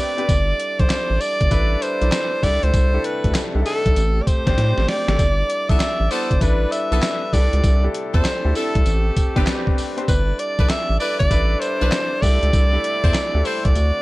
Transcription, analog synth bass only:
0.29 0.53 G1 loud
0.80 0.88 B1 loud
1.10 1.19 A1 medium
1.41 1.49 G1 loud
1.51 1.76 A1 loud
2.02 2.10 B1 medium
2.43 2.59 C2 medium
2.63 2.72 C#2 loud
2.74 2.98 C2 loud
3.24 3.33 D2 medium
3.55 3.64 C2 medium
3.86 3.94 B1 medium
3.96 4.21 A1 loud
4.47 4.55 A1 medium
4.58 4.73 A2 loud
4.78 4.86 A1 loud
5.08 5.17 G#1 loud
5.19 5.43 G1 loud
5.70 5.78 B1 loud
6.00 6.09 A1 medium
6.31 6.39 G1 medium
6.41 6.66 A1 loud
6.92 7.00 B1 loud
7.33 7.49 C2 loud
7.53 7.62 C#2 loud
7.64 7.88 C2 loud
8.14 8.23 E2 medium
8.45 8.53 D2 medium
8.75 8.84 C2 loud
8.86 9.11 A1 loud
9.36 9.45 G1 loud
10.08 10.33 G1 loud
10.59 10.67 B1 medium
10.89 10.98 A1 medium
11.20 11.29 G1 medium
11.31 11.55 A1 loud
11.82 11.90 B1 medium
12.22 12.39 C2 loud
12.43 12.51 C#2 loud
12.53 12.78 C2 loud
13.04 13.12 E2 medium
13.34 13.43 D2 medium
13.65 13.74 C2 loud
13.76 13.92 D2 loud

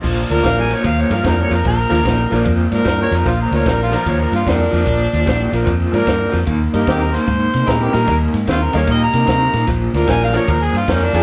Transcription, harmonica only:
0.45 0.62 F5 medium
0.60 0.75 G#5 medium
0.74 0.89 C#5 medium
0.87 1.03 F5 medium
1.01 1.15 C#5 medium
1.14 1.26 F5 medium
1.27 1.43 A#4 medium
1.41 1.53 C#5 medium
1.54 1.66 A#4 medium
1.67 2.44 A#4 loud
2.88 3.00 A#4 loud
3.02 3.16 C#5 loud
3.15 3.30 A#4 loud
3.29 3.40 F4 medium
3.42 3.54 A#4 medium
3.55 3.71 C#5 medium
3.69 3.81 A#4 medium
3.83 3.98 F4 loud
3.96 4.11 A#4 medium
4.09 4.23 C#5 medium
4.22 4.34 A#4 medium
4.35 4.50 F4 medium
4.49 5.65 D4 loud
6.90 7.04 G4 medium
7.02 7.17 A#4 medium
7.15 7.70 C5 loud
7.68 7.84 A#4 loud
7.82 7.96 G4 loud
7.95 8.16 A#4 loud
8.49 8.65 F4 loud
8.64 8.76 A#4 medium
8.76 8.89 C#5 loud
8.91 9.03 D#5 medium
9.03 9.29 A#5 medium
9.31 9.69 A#5 loud
10.09 10.22 G#5 loud
10.24 10.35 F5 loud
10.35 10.51 C#5 loud
10.50 10.64 A#4 loud
10.62 10.79 G#4 loud
10.77 10.91 F4 medium
10.89 11.05 C#4 loud
11.04 11.22 D4 loud

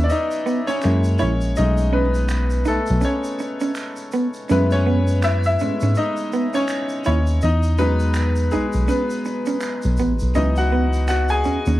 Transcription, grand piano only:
0.00 0.84 E3 medium
0.00 0.84 F#3 soft
0.00 0.84 B3 medium
0.00 0.70 C#4 medium
0.00 0.12 D#4 medium
0.00 0.84 E4 medium
0.00 0.84 B4 medium
0.00 0.67 C#5 loud
0.00 0.84 D5 medium
0.00 0.84 E5 loud
0.10 0.65 D#4 medium
0.10 0.70 D#5 loud
0.67 1.17 C#4 medium
0.67 1.18 C#5 medium
0.83 1.52 G#3 medium
0.83 1.53 A#3 medium
0.83 1.53 E4 medium
1.19 1.29 C#4 medium
1.19 1.27 C#5 medium
1.57 2.08 G#3 medium
1.57 2.08 A3 soft
1.57 2.08 C#4 medium
1.57 1.91 D#4 medium
1.57 1.90 D#5 loud
1.93 2.63 B3 medium
1.93 2.68 B4 medium
2.68 3.01 A3 medium
2.68 3.01 A4 medium
3.05 3.73 C#4 medium
3.05 3.73 C#5 medium
4.50 5.59 G#3 medium
4.50 5.60 A3 medium
4.50 4.70 B3 medium
4.50 5.23 E4 medium
4.50 4.72 B4 medium
4.72 5.19 C#4 medium
4.72 5.24 C#5 loud
5.24 5.43 E4 medium
5.24 5.44 E5 loud
5.46 5.60 E4 medium
5.46 5.98 E5 loud
5.61 5.93 G#3 soft
5.61 5.93 A3 soft
5.61 5.93 B3 soft
5.61 5.93 E4 medium
5.97 6.51 D#4 medium
5.97 6.56 D#5 loud
6.55 7.03 C#4 medium
6.55 7.02 C#5 loud
7.06 7.40 C#4 medium
7.06 7.43 C#5 medium
7.43 7.77 D#4 medium
7.43 7.76 D#5 medium
7.79 10.30 F#3 medium
7.79 8.52 G#3 soft
7.79 8.48 B3 medium
7.79 10.31 D#4 medium
7.79 8.54 B4 loud
8.51 8.87 G#3 medium
8.51 8.89 G#4 medium
8.89 9.58 B3 medium
8.89 9.57 B4 medium
10.35 11.40 E3 medium
10.35 11.40 F#3 medium
10.35 11.41 B3 medium
10.35 10.55 D#4 medium
10.35 10.57 D#5 medium
10.57 11.05 F#4 medium
10.57 11.07 F#5 loud
11.09 11.28 F#4 medium
11.09 11.30 F#5 medium
11.30 11.78 G#4 medium
11.30 11.79 G#5 loud

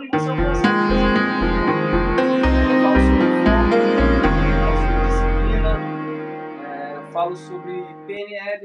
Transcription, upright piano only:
0.13 0.38 D#3 medium
0.38 0.63 F3 medium
0.64 0.89 G#3 medium
0.90 1.15 C4 medium
1.16 1.40 G#3 medium
1.42 1.66 F3 medium
1.67 1.92 D#3 medium
1.93 2.17 F3 medium
2.18 2.43 C4 medium
2.43 2.68 D#4 medium
2.70 2.94 C4 medium
2.95 3.20 G3 medium
3.20 3.45 F3 medium
3.46 3.71 G#3 medium
3.71 3.96 A#3 loud
3.98 4.22 C#4 medium
4.23 4.47 D#3 medium

